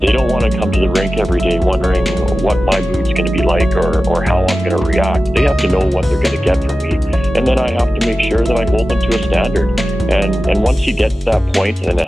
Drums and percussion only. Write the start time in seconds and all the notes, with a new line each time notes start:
0.07 kick, closed hi-hat
0.18 closed hi-hat
0.29 closed hi-hat
0.40 kick, closed hi-hat
0.51 closed hi-hat
0.62 closed hi-hat
0.73 kick, closed hi-hat
0.95 snare, clap, closed hi-hat
1.07 closed hi-hat
1.18 closed hi-hat
1.25 kick, closed hi-hat
1.32 closed hi-hat
1.40 closed hi-hat
1.51 closed hi-hat
1.62 kick, closed hi-hat
1.73 closed hi-hat
1.84 kick, closed hi-hat
1.95 closed hi-hat
2.06 snare, clap, closed hi-hat
2.17 kick, closed hi-hat
2.28 closed hi-hat
2.39 closed hi-hat
2.50 kick, closed hi-hat
2.72 snare, clap, closed hi-hat
2.83 closed hi-hat
2.94 kick, closed hi-hat
3.05 closed hi-hat
3.16 closed hi-hat
3.27 closed hi-hat
3.38 kick, closed hi-hat
3.49 closed hi-hat
3.60 kick, closed hi-hat
3.71 closed hi-hat
3.82 closed hi-hat
3.93 kick, closed hi-hat
4.04 closed hi-hat
4.15 closed hi-hat
4.26 kick, closed hi-hat
4.48 snare, clap, closed hi-hat
4.60 closed hi-hat
4.70 closed hi-hat
4.78 kick, closed hi-hat
4.85 closed hi-hat
4.93 closed hi-hat
5.04 closed hi-hat
5.15 kick, closed hi-hat
5.26 closed hi-hat
5.37 kick, closed hi-hat
5.48 closed hi-hat
5.59 snare, clap, closed hi-hat
5.70 kick, closed hi-hat
5.81 closed hi-hat
5.92 closed hi-hat
6.03 kick, open hi-hat
6.25 snare, clap, closed hi-hat
6.36 closed hi-hat
6.47 kick, closed hi-hat
6.54 closed hi-hat
6.62 closed hi-hat
6.69 closed hi-hat
6.80 closed hi-hat
6.91 kick, closed hi-hat
7.02 closed hi-hat
7.13 kick, closed hi-hat
7.24 closed hi-hat
7.35 closed hi-hat
7.46 kick, closed hi-hat
7.57 closed hi-hat
7.68 closed hi-hat
7.79 kick, closed hi-hat
8.01 snare, clap, closed hi-hat
8.13 closed hi-hat
8.23 closed hi-hat
8.31 kick, closed hi-hat
8.38 closed hi-hat
8.46 closed hi-hat
8.56 closed hi-hat
8.67 kick, closed hi-hat
8.78 closed hi-hat
8.90 kick, closed hi-hat
9.01 closed hi-hat
9.12 snare, clap, closed hi-hat
9.23 kick, closed hi-hat
9.34 closed hi-hat
9.44 closed hi-hat
9.56 kick, closed hi-hat
9.78 snare, clap, closed hi-hat
9.89 closed hi-hat
10.00 kick, closed hi-hat
10.11 closed hi-hat
10.22 closed hi-hat
10.33 closed hi-hat
10.44 kick, closed hi-hat
10.55 closed hi-hat
10.66 kick, closed hi-hat, crash
10.77 closed hi-hat
10.88 closed hi-hat
10.99 kick, closed hi-hat
11.10 closed hi-hat
11.21 closed hi-hat
11.32 kick, closed hi-hat
11.54 snare, clap, closed hi-hat
11.65 closed hi-hat
11.76 closed hi-hat
11.84 kick, closed hi-hat
11.91 closed hi-hat
11.98 closed hi-hat